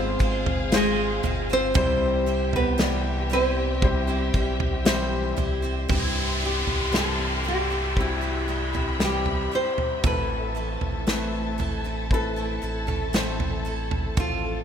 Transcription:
Already playing: G#1 G#2 G#3 C4 F4 G#4 C5 F5
0.19 G#1 G#3 C4 F4 C5, kick
0.46 floor tom
0.72 G#3 C4 F4 G#4 C5, snare
1.23 G1 G#3 C4 F4 C5, floor tom
1.50 C4 F4 C5
1.74 C2 C3 E3 G3 C4 E4 G4 C5 E5, kick, floor tom
2.26 G3 C4 E4 C5
2.53 B3 B4, floor tom
2.78 C3 E3 G3 E4 G4 D5, snare
3.30 G3 C4 E4 C5
3.82 G3 C4 E4 G4 C5, kick, floor tom
4.07 G3 C4 E4 C5
4.34 B1 G3 C4 E4 C5, kick
4.60 floor tom
4.85 E3 G3 C4 E4 G4 C5, snare
5.36 C2 G3 C4 E4 C5, floor tom
5.62 G3 C4 E4 C5
5.88 C2 G2 C3 E3 G3 C4 E4 G4 C5 E5 C6, kick, floor tom, downlifter
5.93 E4
6.40 G3 C4 E4 C5
6.45 G4
6.67 C2, floor tom
6.92 C3 E3 G3 C4 E4 A4 C5, snare
6.97 A4
7.44 G3 C4 E4 C5
7.48 G4
7.70 G3 C4 E4 C5
7.96 G3 C4 E4 F#4 B5, kick
8.01 E4 G4
8.21 G3 C4 E4 C5
8.48 G3 C4 E4 C5
8.73 G3 C4 E4 C5, floor tom
8.99 C3 E3 G3 C4 E4 G4 C5, snare
9.04 G4
9.26 floor tom
9.51 G3 C4 E4 C5
9.78 floor tom
10.03 A1 A2 E3 A3 C4 E4 A4 B4 A5, kick, floor tom
10.55 A3 C4 E4 A4
10.81 A1, floor tom
11.07 A2 E3 A3 C4 E4 A4 B4, snare
11.58 A3 C4 E4 A4, floor tom
11.84 A3 C4 E4 A4
12.11 A3 C4 E4 A4 B4, kick
12.36 A3 C4 E4 A4
12.62 A1 A3 C4 E4 A4
12.87 A3 C4 E4 A4, floor tom
13.13 A2 E3 A3 C4 E4 A4 C5, snare
13.40 floor tom
13.65 A3 C4 E4 A4
13.91 floor tom
14.17 A1 A2 F3 A3 C4 F4 A4, kick, floor tom

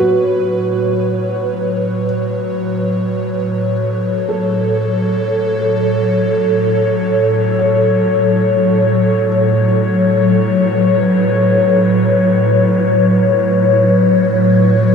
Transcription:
Already playing: A2 F#3 B4 C#5
0.00 F#4
3.75 A4
4.29 A4
7.59 C#5
10.61 B4

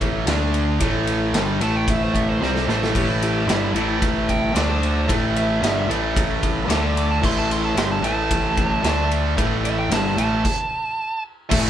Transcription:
Already playing: A1 A2 E3 A3
0.01 kick, ride
0.27 D2 D3 A3 D4, snare, ride
0.54 ride
0.80 A1 A2 E3 A3, kick, ride
1.07 ride
1.33 G1 G2 D3 G3, snare, ride
1.61 A1 A2 E3 A3 A5, ride
1.76 G5
1.88 E5, kick, ride
2.03 C5
2.15 E5, kick, ride
2.28 C5
2.41 C2 C3 G3 C4 C5, snare
2.55 A4, snare
2.67 A1 A2 E3 A3 C5, snare
2.83 A4, snare
2.94 A1 A2 E3 A3 E4 G4 B4, kick, crash
3.09 E4
3.23 G4, ride
3.47 G1 G2 D3 G3 E4, snare, ride
3.74 A1 A2 E3 A3, ride
4.02 kick, ride
4.29 G5, kick, ride
4.54 D2 D3 A3 D4 A4 D5 E5, snare, ride
4.70 C5
4.83 ride
5.08 A1 A2 E3 A3 E4 B4, kick, ride
5.36 E5, ride
5.61 G1 G2 D3 G3, snare, ride
5.88 A1 A2 E3 A3, ride
6.16 kick, ride
6.43 kick, ride
6.68 D2 D3 A3 D4 A4 E5, snare, ride
6.97 D6, ride
7.11 A5
7.22 A1 A2 E3 A3 E4 B4 C6, kick, crash
7.38 A5
7.51 C6, ride
7.65 A5
7.75 G1 G2 D3 G3 C6, snare, ride
7.92 A5
8.02 A1 A2 E3 A3, ride
8.06 A5
8.31 kick, ride
8.57 kick, ride
8.82 D2 D3 A3 D4 A4 E5, snare, ride
9.12 ride
9.37 A1 A2 E3 A3 E4 B4, kick, ride
9.65 E5, ride
9.79 G5
9.90 G1 G2 D3 G3 A5, snare, ride
10.07 snare
10.16 A1 A2 E3 A3 A5, ride
10.45 kick, crash
11.49 A1 A2 E3 A3 E4 B4, kick, crash

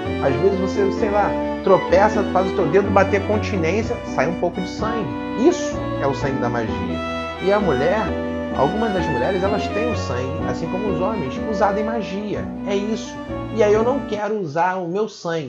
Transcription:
0.04 F2 G4 D5 G5
0.28 A3 F4 A4 F5
0.50 C4 C5
0.75 A3 F4 A4
0.97 D2 D4 B4 D5
1.21 D4 F#4 A4
1.44 A4
1.67 D4 F#4 A4 B4 B5
1.89 E2 A4 C#5 A5
2.14 B3 E4 F#4 G4 F#5
2.37 G4 B4 G5
2.60 B3 C#4 E4 G4 C#5
2.84 F#2 D4 D5
3.08 B3 D4 F#4
3.20 E4 E5
3.32 F#2 F#4 C#5 F#5
3.57 A#3 C#4 E4 F#4 C#5
3.82 B1 B3 B4 D5
4.07 B3 D4 F#4
4.31 D5
4.55 B3 D4 F#4 F#5
4.79 B1 F#3 B3 D4 F#4
5.04 B3 B4
5.51 D4 D5
5.72 A#1 C#4 E4 F#4 C#5
6.10 B3 B4
6.20 B1 A3 D4 F#4 A4 B4
6.24 D4
6.67 E2 B3 G4 B4
6.92 E4 E5
7.38 G4 G5
7.60 D#2 B3 F#4 A4 B4 F#5
7.95 E4 E5
8.05 E2 B3 D4 G4 B4 D5
8.51 D2 D4 F#4 B4
8.55 B3 F#5
8.77 F#4 F#5
8.97 E2 C#4 E4 A4 C#5 A5
9.23 G4 G5
9.44 F2 C#4 F4 G#4 B4 F5
9.49 B3
9.70 D#4 D#5
9.91 F#2 A#3 C#4 F#4 A#4 C#5
10.38 B1 F#3 D4 F#4 B4
10.65 B3 B4
10.86 E2 A#3 C#4 F#4 A#4 C#5
11.13 A#3 A#4
11.26 C#4 C#5
11.36 D2 B3 D4 F#4 B4 D5
12.34 B1 F#3 B3 F#4 D5
12.59 B3 B4
12.83 D5
13.05 D4 D5
13.28 A#1 C#4 E4 F#4 C#5
13.65 B3 B4
13.74 B1 A3 D4 F#4 A4 B4 D5

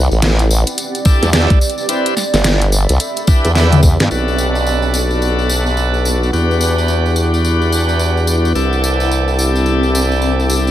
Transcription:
Already playing: C4 E4 B4 D5 F#5
0.11 A1, tambourine
0.17 G4
0.22 snare, closed hi-hat, tambourine
0.39 closed hi-hat, tambourine
0.51 tambourine
0.67 closed hi-hat, tambourine
0.78 closed hi-hat, tambourine
0.95 closed hi-hat, tambourine
1.05 D4 E4 G4 A4, kick, tambourine
1.23 E2, snare, closed hi-hat, tambourine
1.33 D4 E4 G4 A4, snare, closed hi-hat, tambourine
1.50 kick, snare, closed hi-hat, tambourine
1.61 tambourine
1.70 closed hi-hat
1.78 tambourine
1.89 C4 E4 G4 A4 B4, closed hi-hat, tambourine
2.06 E5, closed hi-hat, tambourine
2.17 snare, tambourine
2.34 G1, snare, closed hi-hat, tambourine
2.44 snare, closed hi-hat, tambourine
2.62 closed hi-hat, tambourine
2.72 tambourine
2.89 C2, closed hi-hat, tambourine
3.00 closed hi-hat, tambourine
3.16 closed hi-hat, tambourine
3.27 D4 E4 G4 B4, kick, tambourine
3.45 E2, closed hi-hat, tambourine
3.51 D5
3.55 D4 E4 G4 B4, snare, tambourine
3.72 closed hi-hat, high tom, tambourine
3.83 kick, tambourine
4.00 G2, snare, closed hi-hat, tambourine
4.11 B1 B3 D4 F#4 A4 B4, tambourine
4.28 tambourine
4.38 tambourine
4.55 tambourine
4.67 tambourine
4.82 tambourine
4.94 tambourine
5.11 B4, tambourine
5.22 closed hi-hat, tambourine
5.39 tambourine
5.49 tambourine
5.66 tambourine
5.77 tambourine
5.94 tambourine
6.05 tambourine
6.23 tambourine
6.33 E2 D4 E4 F#4 G4 B4, closed hi-hat, tambourine
6.50 closed hi-hat, tambourine
6.61 tambourine
6.78 tambourine
6.88 tambourine
7.06 tambourine
7.10 F#5
7.16 tambourine
7.29 closed hi-hat
7.33 closed hi-hat, tambourine
7.44 closed hi-hat, tambourine
7.62 tambourine
7.72 tambourine
7.89 tambourine
7.99 tambourine
8.17 tambourine
8.27 tambourine
8.45 closed hi-hat, tambourine
8.55 C2 C4 D4 E4 G4 A4, closed hi-hat, tambourine
8.72 closed hi-hat, tambourine
8.84 tambourine
9.00 D5, tambourine
9.12 G4, tambourine
9.28 tambourine
9.39 tambourine
9.56 tambourine
9.66 closed hi-hat, tambourine
9.83 tambourine
9.95 tambourine
10.12 tambourine
10.22 closed hi-hat, tambourine
10.39 tambourine
10.50 tambourine
10.67 tambourine

